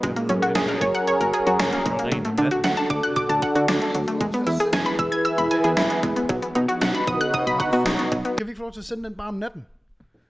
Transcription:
0.03 F#1 F#3 G#3 C#4 G#4 A#4, kick, closed hi-hat
0.16 A#3, closed hi-hat
0.29 F#2 C#4, closed hi-hat
0.42 F#4, closed hi-hat
0.55 F#1 G#4, snare, closed hi-hat
0.68 A#4, closed hi-hat
0.81 F#1 C#5, kick, closed hi-hat
0.95 F#5, closed hi-hat
1.07 C#5, closed hi-hat
1.20 F#1 A#4, closed hi-hat
1.33 G#4, closed hi-hat
1.47 F#2 F#4, closed hi-hat
1.59 F#1 C#4, snare, closed hi-hat
1.73 A#3, closed hi-hat
1.86 F#1 G#3, kick, closed hi-hat
1.99 A#3, closed hi-hat
2.12 D2 D3 F#3 D4 F#4 A4, kick, closed hi-hat
2.25 A3, closed hi-hat
2.38 D3 D4, closed hi-hat
2.51 F#4, closed hi-hat
2.64 D2 F#5, snare, closed hi-hat
2.77 A5, closed hi-hat
2.90 D2 D6, kick, closed hi-hat
3.03 F#6, closed hi-hat
3.16 D6, kick, closed hi-hat
3.29 D2 A5, closed hi-hat
3.42 F#5, kick, closed hi-hat
3.55 D3 F#4, closed hi-hat
3.68 D2 D4, snare, closed hi-hat
3.82 A3, closed hi-hat
3.95 D2 F#3, closed hi-hat
4.08 A3, closed hi-hat
4.21 E1 E3 G#3 E4 G#4 B4, kick, closed hi-hat
4.34 B3, closed hi-hat
4.47 E2 E4, closed hi-hat
4.60 G#4, closed hi-hat
4.73 E1 G#5, snare, closed hi-hat
4.86 B5, closed hi-hat
4.99 E1 E6, kick, closed hi-hat
5.12 G#6, closed hi-hat
5.25 E6, closed hi-hat
5.38 E1 B5, closed hi-hat
5.51 G#5, closed hi-hat
5.64 E2 G#4, closed hi-hat
5.77 E1 E4, snare, closed hi-hat
5.90 B3, closed hi-hat
6.03 E1 G#3, kick, closed hi-hat
6.16 B3, closed hi-hat
6.29 B1 F#3 B3 D#4 F#4, kick, closed hi-hat
6.42 B3, closed hi-hat
6.55 B2 D#4, closed hi-hat
6.68 F#4, closed hi-hat
6.81 B1 F#5, snare, closed hi-hat
6.95 B5, closed hi-hat
7.07 B1 D#6, kick, closed hi-hat
7.21 F#6, closed hi-hat
7.34 D#6, kick, closed hi-hat
7.46 B1 B5, closed hi-hat
7.60 F#5, kick, closed hi-hat
7.73 B2 F#4, closed hi-hat
7.86 B1 D#4, snare, closed hi-hat
7.99 B3, closed hi-hat
8.12 B1 F#3, kick, closed hi-hat
8.25 B3, closed hi-hat

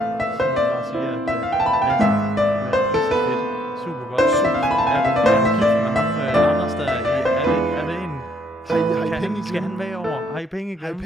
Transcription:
Already playing: A1 A2 A3 C5 D5 E5 F5
0.20 E5
0.40 C5
0.56 D5
0.94 C4 E4
1.28 E5
1.43 F5
1.52 G5
1.60 A5
1.66 B5
1.73 A5
1.82 G5
1.90 F5
1.99 G#1 G#2 E5
2.37 D5
2.73 C5
2.94 A4
3.11 B3 B4
4.18 D4 E4 C5
4.33 D5
4.45 E5
4.54 F5
4.63 G#5
4.71 B5
4.78 A5
4.87 G#5
4.95 F5
5.05 E5
5.16 D5
5.24 A1 A2 C5
5.28 A3 E4
5.45 E5
5.62 D5
5.96 E5
6.28 E5
6.34 F2 A3 D4 F4 D5
6.87 E5
7.05 D5
7.25 C5
7.44 E2 G#3 D4 F4 B4
8.70 A1 A2 B4
10.04 A3 A4

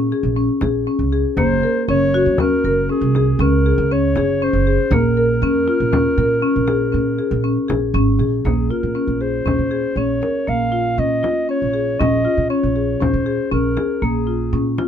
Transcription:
0.12 G#4
0.23 A#1
0.37 C#4
0.61 A#1 G#4, frame drum
0.87 C#4, frame drum
0.99 C#2
1.12 G#4
1.37 F#1 A#3 C5, frame drum
1.63 A#4
1.88 F#1 C#4 C#5
2.14 F#4, frame drum
2.26 F#2
2.38 C#4 A#4, frame drum
2.64 F#1 A#4, frame drum
2.89 C#4 G#4, frame drum
3.01 C2
3.15 G#4, frame drum
3.39 C#2 C#4 A#4
3.66 G#4
3.78 C#2
3.91 C#4 C#5
4.16 F#1 G#4, frame drum
4.41 C#4 C5, frame drum
4.53 F#1
4.67 G#4
4.91 A#1 A#3 A#4, frame drum
5.17 A#4, frame drum
5.42 F2 C#4, frame drum
5.68 F4
5.80 A#2
5.93 C#4, frame drum
6.17 A#2 A#4, frame drum
6.42 C#4, frame drum
6.56 A#1
6.67 G#4, frame drum
6.92 A#2 C#4, frame drum
7.19 G#4, frame drum
7.31 A#1
7.44 C#4, frame drum
7.68 A#1 G#4, frame drum
7.94 G#1 C#4
8.19 A#1 G#4
8.45 A#1 A#3 G#4, frame drum
8.70 F4 A#4
8.83 A#2
8.95 C#4
9.07 A#1
9.21 G#4 C5, frame drum
9.46 A#1 C#4, frame drum
9.58 A#2
9.71 G#4
9.96 A#1 C#4 C#5
10.22 A#4, frame drum
10.47 A#1 A#3 F5
10.72 F4
10.98 A#2 C#4 D#5
11.23 F4, frame drum
11.49 C#4 C#5
11.62 A#1
11.73 G#4
12.00 A#1 C#4 D#5, frame drum
12.25 F4
12.37 A#2
12.49 C#4 C#5
12.63 A#1
12.76 G#4, frame drum
13.00 A#1 C#4 C5, frame drum
13.14 A#2
13.26 G#4
13.52 A#1 C#4 A#4
13.77 G#4, frame drum
14.02 A#1 A#3 G#4
14.27 F4
14.53 A#2 C#4
14.78 F4, frame drum

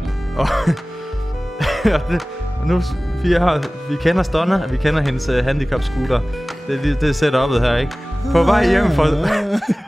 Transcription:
0.01 E3 B3 D4 F#5
0.05 E1 G4 A4 F#5 D6, kick
0.10 A4
0.41 B4, kick
0.61 D1 A4
0.78 clap
1.13 D1, kick
1.32 D1 B4
1.68 E1
1.84 E1, kick
2.21 clap
2.39 F#1
2.55 B1
2.87 C3 C4
2.91 C2 D4 E4 G4 D5 E5, kick
2.95 D5
3.27 A4, kick
3.40 A#4
3.46 B1 B4
3.64 clap
3.99 B1
4.18 B1, kick
4.35 C5
4.54 E1
4.70 E1 A4, kick
4.90 B4
5.04 F1 F3 C4 D#4 G4 G#4 A#4, clap
5.08 A#4
5.25 G1, kick
5.42 D1
5.73 E3 B3 D4, kick
5.77 E1 G4 A4 F#5 D6
5.81 A4
6.12 B4, kick
6.32 D1 B4
6.49 clap
6.84 D1, kick
7.04 D1 A4
7.39 E1
7.54 E1 E3 B3 D4 F#4 G4, kick
7.58 A4
7.92 clap
8.11 F#1
8.27 B1
8.59 C3 C4
8.63 C2 D4 E4 G4 D5 E5, kick
8.67 D5
8.98 A4, kick
9.18 B1 B4

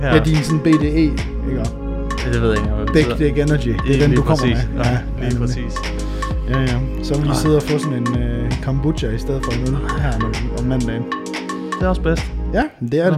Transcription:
Already playing: G#1 F3 A#3 C#4 G#4 C5
0.12 kick, low woodblock
0.27 closed hi-hat
0.35 clap
0.50 closed hi-hat, low woodblock
0.73 closed hi-hat, low woodblock
0.81 A#1 C#5, kick
1.19 kick, clap, closed hi-hat
1.50 G#1
1.64 kick, closed hi-hat
2.11 closed hi-hat, low woodblock
2.19 A#1, clap
2.33 closed hi-hat
2.56 closed hi-hat, low woodblock
2.64 kick
2.87 low woodblock
3.02 kick, clap, closed hi-hat
3.33 G#1
3.47 closed hi-hat
3.79 kick, low woodblock
3.93 A#1, closed hi-hat
4.01 clap
4.16 closed hi-hat, low woodblock
4.25 F1
4.39 closed hi-hat, low woodblock
4.47 G#1 F#3 C4 D#4 G#4 C5, kick
4.85 kick, clap, closed hi-hat
5.16 F#1
5.31 kick, closed hi-hat
5.76 closed hi-hat, low woodblock
5.84 G#1, clap
5.99 closed hi-hat
6.22 closed hi-hat, low woodblock
6.31 kick
6.54 low woodblock
6.68 kick, clap, closed hi-hat
6.99 F#1
7.14 closed hi-hat
7.45 kick, low woodblock
7.60 closed hi-hat
7.69 clap
7.83 closed hi-hat, low woodblock
8.06 closed hi-hat, low woodblock
8.14 G#1 A#4, kick
8.52 kick, clap, closed hi-hat
8.83 F#1
8.97 kick, closed hi-hat
9.43 closed hi-hat, low woodblock
9.51 G#1, clap
9.66 closed hi-hat
9.89 closed hi-hat, low woodblock
9.97 kick
10.12 closed hi-hat
10.21 low woodblock
10.35 kick, clap, closed hi-hat
10.57 closed hi-hat
10.66 F#1
10.80 closed hi-hat
11.12 low woodblock
11.26 closed hi-hat
11.35 clap
11.49 closed hi-hat, low woodblock
11.72 closed hi-hat, low woodblock
11.80 A#1 F3 A#3 C#4 C5, kick
12.18 kick, clap, closed hi-hat
12.49 G#1

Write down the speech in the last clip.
Her. Ja, din sådan BDE, ikke? Det ved jeg ikke, hvad det Big betyder. Dick Energy, det er Lige den, du kommer præcis. med. Ja, ja, lige nemlig. præcis. Ja, ja. Så vil vi lige Ah. sidde og få sådan en, øh, en kombucha i stedet for en øl her når vi, om mandagen. Det er også bedst. Ja, det er det.